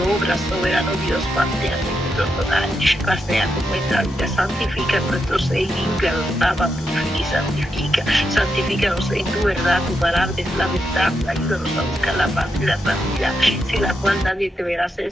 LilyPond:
<<
  \new Staff \with { instrumentName = "Overdriven electric guitar" } { \clef bass \time 4/4 \key g \minor \tempo 4 = 201 <ees bes ees'>4 <ees bes ees'>4 <ees bes ees'>4 <ees bes ees'>4 | <c g c'>4 <c g c'>4 <f, c f>4 <f, c f>4 | <g, d g>4 <g, d>8 r8 <g, d>8 r8 <g, d g>4 | <c g c'>4 <c g>8 r8 <c g>8 r8 <c g c'>8 r8 |
<f, c f>4 <f, c>8 r8 <f, c>8 r8 <f, c f>4 | <ees bes ees'>4 <ees bes>8 r8 <ees bes>8 r8 <ees bes ees'>4 | <g, d g>4 <g, d>8 r8 <g, d>8 r8 <g, d g>4 | <c g c'>4 <c g>8 r8 <c g>8 r8 <c g c'>8 r8 |
<f, c f>4 <f, c>8 r8 <f, c>8 r8 <f, c f>4 | <ees bes ees'>4 <ees bes>8 r8 <ees bes>8 r8 <ees bes ees'>4 | <g, d g>4 <g, d>8 r8 <g, d>8 r8 <g, d g>4 | <c g c'>4 <c g>8 r8 <c g>8 r8 <c g c'>8 r8 | }
  \new Staff \with { instrumentName = "Picked electric bass" } { \clef bass \time 4/4 \key g \minor ees,8 ees,8 ees,4 ees,8 ees,8 ees,8 ees,8 | c,8 c,8 c,8 e,8 f,,8 f,,8 f,,8 f,,8 | g,,8 g,,8 d,8 g,,8 g,,8 g,,8 g,,8 d,8 | c,4 g,8 c,8 c,4 e,8 f,,8 |
f,,8 f,,8 c,8 f,,8 f,,8 f,,8 f,,8 f,8 | ees,4 bes,8 ees,8 ees,4 ees8 fis,8 | g,,8 g,,8 d,8 g,,8 g,,8 g,,8 g,,8 g,8 | c,4 g,8 c,8 c,4 e,8 f,,8 |
f,,8 f,,8 c,8 f,,8 f,,8 f,,8 f,,8 f,8 | ees,4 bes,8 ees,8 ees,4 ees8 c8 | g,,8 g,,8 d,8 g,,8 g,,8 g,,8 g,,8 b,,8 | c,4 g,8 c,8 c,4 e,8 f,,8 | }
  \new DrumStaff \with { instrumentName = "Drums" } \drummode { \time 4/4 <cymc bd>8 cymc8 <cymc sn>8 <cymc bd>8 <cymc bd>8 cymc8 <cymc sn>8 <cymc bd>8 | <cymc bd>8 cymc8 <cymc sn>8 <cymc bd>8 <bd sn>4 toml8 tomfh8 | <hho bd>4 <hho sn>8 bd8 <hho bd>4 <hho sn>4 | <hho bd>4 <hho sn>8 bd8 <hho bd>4 <hho sn>8 bd8 |
hho4 <hho sn>8 bd8 <hho bd>4 <hho sn>4 | <hho bd>4 <hho sn>8 bd8 <hho bd>4 sn8 sn8 | <cymc bd>4 <hho sn>8 bd8 <hho bd>4 <hho sn>4 | <hho bd>4 <hho sn>8 bd8 <hho bd>4 <hho sn>8 bd8 |
hho4 <hho sn>8 bd8 <hho bd>4 <hho sn>4 | <hho bd>4 <hho sn>8 bd8 <hho bd>4 sn8 tomfh8 | <cymc bd>4 <hho sn>8 bd8 <hho bd>4 <hho sn>4 | <hho bd>4 <hho sn>8 bd8 <hho bd>4 <hho sn>8 bd8 | }
>>